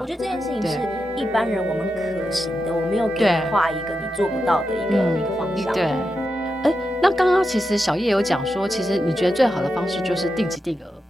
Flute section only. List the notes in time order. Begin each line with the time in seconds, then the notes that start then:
0.20 G5
1.21 D#5
2.21 E5
4.19 E5
5.17 E5
5.66 E5
6.16 E5
6.67 E5
7.18 D#5
8.19 G5
8.69 E5
9.18 F#5
9.67 F#5
10.17 E5